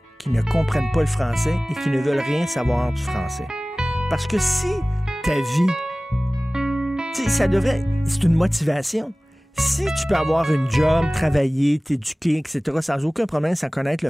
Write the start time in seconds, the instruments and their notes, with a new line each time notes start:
0.32 fingered electric bass A1
0.47 fingered electric bass G#1, clean electric guitar A4
0.74 clean electric guitar F#4
0.92 fingered electric bass G#1
1.33 fingered electric bass A1, clean electric guitar E4
1.76 clean electric guitar C#4
2.13 clean electric guitar D#4
2.20 clean electric guitar E4
2.65 fingered electric bass C#2
3.07 clean electric guitar F#4
3.50 clean electric guitar G#4
3.79 fingered electric bass E1, clean electric guitar B4
3.95 fingered electric bass F#1
4.38 fingered electric bass F#1, clean electric guitar F#4
4.82 fingered electric bass G#1
5.07 clean electric guitar G#4
5.24 clean electric guitar B4
5.68 clean electric guitar C#5
6.12 fingered electric bass B1
6.55 clean electric guitar C#4
6.99 clean electric guitar E4
7.26 fingered electric bass A1, clean electric guitar C#4
7.42 fingered electric bass G#1
7.86 fingered electric bass G#1
8.29 fingered electric bass A1
9.58 fingered electric bass C#2, clean electric guitar C#5
9.87 clean electric guitar E5
10.15 clean electric guitar C#5
10.44 clean electric guitar C#5
10.73 fingered electric bass E1, clean electric guitar B4
10.88 fingered electric bass F#1
11.02 clean electric guitar F#4
11.32 fingered electric bass F#1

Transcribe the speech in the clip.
qui ne comprennent pas le français et qui ne veulent rien savoir du français. Parce que si ta vie, ça devrait, c'est une motivation si tu peux avoir une job, travailler, t'éduquer, etc., sans aucun problème, sans connaître le